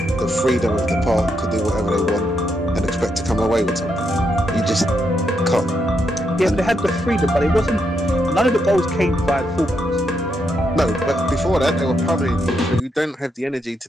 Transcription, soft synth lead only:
0, 0, Header, 1, 2, 480
1, 0, Start_track
1, 0, Tempo, 400000
1, 101, Time_signature, 4, 2, 24, 8
1, 15361, End_track
2, 0, Start_track
2, 0, Title_t, "Soft synth lead"
2, 0, Program_c, 0, 80
2, 107, Note_on_c, 0, 72, 96
2, 823, Note_on_c, 0, 76, 98
2, 841, Note_off_c, 0, 72, 0
2, 1062, Note_on_c, 0, 77, 98
2, 1080, Note_off_c, 0, 76, 0
2, 1303, Note_on_c, 0, 76, 92
2, 1321, Note_off_c, 0, 77, 0
2, 1543, Note_on_c, 0, 74, 101
2, 1561, Note_off_c, 0, 76, 0
2, 1903, Note_on_c, 0, 72, 89
2, 1921, Note_off_c, 0, 74, 0
2, 2017, Note_off_c, 0, 72, 0
2, 2024, Note_on_c, 0, 71, 94
2, 2132, Note_off_c, 0, 71, 0
2, 2264, Note_on_c, 0, 69, 100
2, 2983, Note_on_c, 0, 74, 100
2, 3001, Note_off_c, 0, 69, 0
2, 3702, Note_off_c, 0, 74, 0
2, 3942, Note_on_c, 0, 74, 115
2, 4660, Note_on_c, 0, 77, 104
2, 4678, Note_off_c, 0, 74, 0
2, 4894, Note_off_c, 0, 77, 0
2, 4902, Note_on_c, 0, 79, 104
2, 5138, Note_on_c, 0, 77, 108
2, 5156, Note_off_c, 0, 79, 0
2, 5372, Note_off_c, 0, 77, 0
2, 5379, Note_on_c, 0, 76, 107
2, 5715, Note_off_c, 0, 76, 0
2, 5740, Note_on_c, 0, 74, 96
2, 5861, Note_on_c, 0, 72, 107
2, 5879, Note_off_c, 0, 74, 0
2, 6099, Note_on_c, 0, 71, 107
2, 6117, Note_off_c, 0, 72, 0
2, 6822, Note_on_c, 0, 76, 95
2, 6840, Note_off_c, 0, 71, 0
2, 7541, Note_off_c, 0, 76, 0
2, 8264, Note_on_c, 0, 74, 105
2, 8371, Note_off_c, 0, 74, 0
2, 8501, Note_on_c, 0, 79, 108
2, 8724, Note_off_c, 0, 79, 0
2, 8742, Note_on_c, 0, 77, 105
2, 8984, Note_on_c, 0, 74, 109
2, 9002, Note_off_c, 0, 77, 0
2, 9702, Note_on_c, 0, 72, 104
2, 9720, Note_off_c, 0, 74, 0
2, 10060, Note_on_c, 0, 71, 91
2, 10078, Note_off_c, 0, 72, 0
2, 10176, Note_off_c, 0, 71, 0
2, 10183, Note_on_c, 0, 72, 100
2, 10542, Note_on_c, 0, 71, 96
2, 10560, Note_off_c, 0, 72, 0
2, 10660, Note_on_c, 0, 69, 96
2, 10678, Note_off_c, 0, 71, 0
2, 11381, Note_off_c, 0, 69, 0
2, 11619, Note_on_c, 0, 71, 106
2, 12342, Note_on_c, 0, 74, 95
2, 12360, Note_off_c, 0, 71, 0
2, 12580, Note_on_c, 0, 76, 101
2, 12598, Note_off_c, 0, 74, 0
2, 12821, Note_on_c, 0, 74, 94
2, 12839, Note_off_c, 0, 76, 0
2, 13064, Note_on_c, 0, 76, 99
2, 13082, Note_off_c, 0, 74, 0
2, 13540, Note_on_c, 0, 74, 96
2, 13558, Note_off_c, 0, 76, 0
2, 14981, Note_off_c, 0, 74, 0
2, 15361, End_track
0, 0, End_of_file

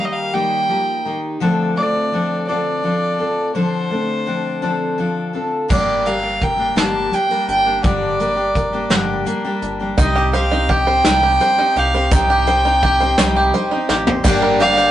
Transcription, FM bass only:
0, 0, Header, 1, 2, 480
1, 0, Start_track
1, 0, Key_signature, -2, "minor"
1, 0, Tempo, 712589
1, 954, Time_signature, 6, 3, 24, 8
1, 10043, End_track
2, 0, Start_track
2, 0, Title_t, "FM bass"
2, 0, Program_c, 0, 39
2, 3843, Note_on_c, 0, 31, 104
2, 4537, Note_off_c, 0, 31, 0
2, 4563, Note_on_c, 0, 31, 94
2, 4783, Note_off_c, 0, 31, 0
2, 5043, Note_on_c, 0, 31, 77
2, 5264, Note_off_c, 0, 31, 0
2, 5283, Note_on_c, 0, 31, 98
2, 5977, Note_off_c, 0, 31, 0
2, 5997, Note_on_c, 0, 31, 95
2, 6220, Note_off_c, 0, 31, 0
2, 6484, Note_on_c, 0, 31, 78
2, 6704, Note_off_c, 0, 31, 0
2, 6722, Note_on_c, 0, 36, 103
2, 7416, Note_off_c, 0, 36, 0
2, 7445, Note_on_c, 0, 36, 107
2, 7664, Note_off_c, 0, 36, 0
2, 7923, Note_on_c, 0, 36, 86
2, 8142, Note_off_c, 0, 36, 0
2, 8161, Note_on_c, 0, 36, 107
2, 8853, Note_off_c, 0, 36, 0
2, 8882, Note_on_c, 0, 36, 100
2, 9100, Note_off_c, 0, 36, 0
2, 9359, Note_on_c, 0, 33, 83
2, 9578, Note_off_c, 0, 33, 0
2, 9598, Note_on_c, 0, 31, 117
2, 10043, Note_off_c, 0, 31, 0
2, 10043, End_track
0, 0, End_of_file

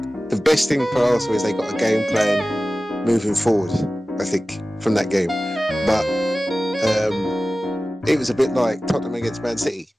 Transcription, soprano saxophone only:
0, 0, Header, 1, 2, 480
1, 0, Start_track
1, 0, Tempo, 395517
1, 1113, Time_signature, 3, 2, 24, 8
1, 11751, End_track
2, 0, Start_track
2, 0, Title_t, "Soprano saxophone"
2, 0, Program_c, 0, 64
2, 964, Note_on_c, 0, 71, 74
2, 1463, Note_on_c, 0, 70, 72
2, 1482, Note_off_c, 0, 71, 0
2, 1923, Note_off_c, 0, 70, 0
2, 1963, Note_on_c, 0, 68, 69
2, 2139, Note_on_c, 0, 73, 85
2, 2158, Note_off_c, 0, 68, 0
2, 2620, Note_on_c, 0, 75, 97
2, 2638, Note_off_c, 0, 73, 0
2, 2927, Note_on_c, 0, 68, 74
2, 2945, Note_off_c, 0, 75, 0
2, 3856, Note_off_c, 0, 68, 0
2, 6425, Note_on_c, 0, 77, 85
2, 6750, Note_on_c, 0, 75, 87
2, 6768, Note_off_c, 0, 77, 0
2, 6927, Note_on_c, 0, 73, 85
2, 6946, Note_off_c, 0, 75, 0
2, 7207, Note_on_c, 0, 72, 83
2, 7226, Note_off_c, 0, 73, 0
2, 7706, Note_on_c, 0, 73, 79
2, 7724, Note_off_c, 0, 72, 0
2, 7856, Note_off_c, 0, 73, 0
2, 7891, Note_on_c, 0, 70, 72
2, 8184, Note_on_c, 0, 73, 79
2, 8202, Note_off_c, 0, 70, 0
2, 8327, Note_off_c, 0, 73, 0
2, 8334, Note_on_c, 0, 72, 81
2, 8468, Note_off_c, 0, 72, 0
2, 8629, Note_on_c, 0, 70, 69
2, 9535, Note_off_c, 0, 70, 0
2, 11751, End_track
0, 0, End_of_file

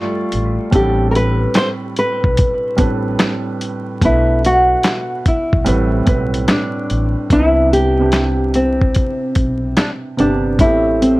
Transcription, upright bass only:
0, 0, Header, 1, 2, 480
1, 0, Start_track
1, 0, Tempo, 821918
1, 425, Time_signature, 4, 2, 24, 8
1, 6540, End_track
2, 0, Start_track
2, 0, Title_t, "Upright bass"
2, 0, Program_c, 0, 32
2, 191, Note_on_c, 0, 33, 88
2, 327, Note_off_c, 0, 33, 0
2, 427, Note_on_c, 0, 33, 117
2, 844, Note_off_c, 0, 33, 0
2, 1311, Note_on_c, 0, 35, 94
2, 1379, Note_off_c, 0, 35, 0
2, 1630, Note_on_c, 0, 33, 97
2, 1837, Note_off_c, 0, 33, 0
2, 2348, Note_on_c, 0, 35, 108
2, 2765, Note_off_c, 0, 35, 0
2, 3232, Note_on_c, 0, 35, 81
2, 3299, Note_off_c, 0, 35, 0
2, 3312, Note_on_c, 0, 33, 99
2, 3518, Note_off_c, 0, 33, 0
2, 3550, Note_on_c, 0, 35, 90
2, 3757, Note_off_c, 0, 35, 0
2, 4033, Note_on_c, 0, 33, 83
2, 4167, Note_off_c, 0, 33, 0
2, 4268, Note_on_c, 0, 36, 106
2, 5203, Note_off_c, 0, 36, 0
2, 5469, Note_on_c, 0, 35, 88
2, 5677, Note_off_c, 0, 35, 0
2, 5952, Note_on_c, 0, 31, 72
2, 6187, Note_off_c, 0, 31, 0
2, 6187, Note_on_c, 0, 33, 109
2, 6540, Note_off_c, 0, 33, 0
2, 6540, End_track
0, 0, End_of_file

